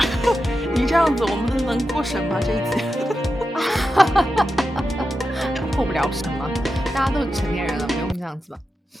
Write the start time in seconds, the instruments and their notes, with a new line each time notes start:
Already playing: felt piano C3 D#3 G3 A#3, analog synth pad D#3 C4 G4 A#4
0.03 808-style bass C2, felt piano C3, violin section A#3 A#4, snare
0.14 808-style bass A#1, kick
0.24 pan flute C5, cross-stick, snare, open hi-hat
0.35 closed hi-hat
0.45 808-style bass A#1, analog synth pad D3 A#3 F4 A#4, felt piano D3, violin section A#3 A#4, pan flute A#4, kick, closed hi-hat
0.65 808-style bass C2, felt piano F3, violin section G#3 G#4
0.76 808-style bass A#1, kick, closed hi-hat
0.86 felt piano D3
1.07 felt piano A#3, cross-stick, closed hi-hat
1.18 closed hi-hat
1.27 felt piano D3, violin section A#3 A#4, snare
1.48 808-style bass A#1, violin section C4 C5, felt piano D4, kick
1.59 closed hi-hat
1.69 felt piano D3
1.80 closed hi-hat
1.89 violin section A#3 A#4, cross-stick, closed hi-hat
2.10 felt piano D3, violin section A#3 A#4, pan flute D5, closed hi-hat
2.31 808-style bass A#2, felt piano F3, violin section A#3 A#4
2.42 808-style bass A#2, kick, closed hi-hat
2.51 felt piano D3
2.72 felt piano A#3, cross-stick, closed hi-hat
2.93 felt piano D3, violin section C4 C5, closed hi-hat
3.13 violin section A#3 A#4, felt piano D4, pan flute C5
3.24 808-style bass A#1, kick, closed hi-hat
3.34 felt piano D3, violin section A#3 A#4
3.55 pan flute A#4
3.75 808-style bass C2, felt piano C3, analog synth pad D#3 C4 G4 A#4, violin section C4 C5, kick, closed hi-hat
3.96 808-style bass D#3, felt piano D#3, violin section A#3 A#4
4.07 808-style bass C2, kick, closed hi-hat
4.17 felt piano C3
4.38 felt piano G3, cross-stick, closed hi-hat
4.49 closed hi-hat
4.58 808-style bass D2, felt piano C3, violin section C4 C5, snare
4.79 808-style bass C2, felt piano A#3, violin section D4 D5, kick
4.90 closed hi-hat
5.00 felt piano C3
5.11 closed hi-hat
5.20 violin section C4 C5, cross-stick, closed hi-hat
5.41 808-style bass A#1, felt piano C3, violin section C4 C5, closed hi-hat
5.62 808-style bass C2, felt piano D#3, violin section A#3 A#4
5.73 808-style bass A#1, kick, closed hi-hat
5.83 felt piano C3
6.03 felt piano G3, cross-stick, closed hi-hat
6.24 felt piano C3, violin section C4 C5, closed hi-hat
6.45 violin section A#3 A#4, felt piano A#3
6.55 808-style bass C2, kick, closed hi-hat
6.65 808-style bass C2, felt piano C3, violin section A#3 A#4, snare
6.76 808-style bass A#1, kick
6.86 cross-stick, snare, open hi-hat
6.97 closed hi-hat
7.07 808-style bass A#1, analog synth pad D3 A#3 F4, felt piano D3, violin section A#3 A#4, kick, closed hi-hat
7.27 808-style bass C2, felt piano F3, violin section G#3 G#4
7.38 808-style bass A#1, kick, closed hi-hat
7.48 felt piano D3
7.69 felt piano A#3, cross-stick, closed hi-hat
7.80 closed hi-hat
7.89 felt piano D3, violin section A#3 A#4, snare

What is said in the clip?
你这样子，我们都能过审吗？这一集？还过不了审吗？大家都是成年人了，不用这样子吧？